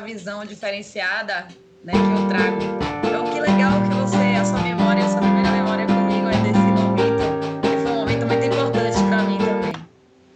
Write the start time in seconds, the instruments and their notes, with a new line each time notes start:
0.18 closed hi-hat
0.61 closed hi-hat
1.05 closed hi-hat
1.49 closed hi-hat
1.93 nylon-string guitar G3 A#3 F4 A4, kick, cross-stick, snare
2.15 snare
2.37 nylon-string guitar A#3 F4 A4, snare
2.59 kick, snare
2.81 nylon-string guitar D3, kick, cross-stick, snare
3.03 nylon-string guitar A#3 F4 A4, snare
3.25 snare
3.46 nylon-string guitar G3 D4 F4, kick, cross-stick, snare
3.68 nylon-string guitar A#2, kick, snare
3.90 snare
4.12 nylon-string guitar G3 D4 F4, cross-stick, snare
4.34 kick, snare
4.55 nylon-string guitar F3, kick, snare
4.78 nylon-string guitar G3 D4 F4, snare
4.99 cross-stick, snare
5.21 nylon-string guitar G3 C4 F4, kick, snare
5.43 nylon-string guitar D3, kick, cross-stick, snare
5.65 snare
5.88 nylon-string guitar G3 C4 F4, snare
6.09 kick, snare
6.31 nylon-string guitar A2, kick, cross-stick, snare
6.53 nylon-string guitar G3 C4 F4, snare
6.76 snare
6.97 nylon-string guitar C#4 G4 A#4, kick, cross-stick, snare
7.19 nylon-string guitar D#3, kick, snare
7.41 snare
7.63 nylon-string guitar C#4 G4 A#4, cross-stick, snare
7.85 kick, snare
8.06 nylon-string guitar A#2, kick, snare
8.29 nylon-string guitar C#4 G4 A#4, snare
8.50 cross-stick, snare
8.73 nylon-string guitar A#3 F4 A4, kick, snare
8.94 nylon-string guitar G3, kick, cross-stick, snare
9.17 snare
9.39 nylon-string guitar A#3 F4 A4, snare
9.61 kick, snare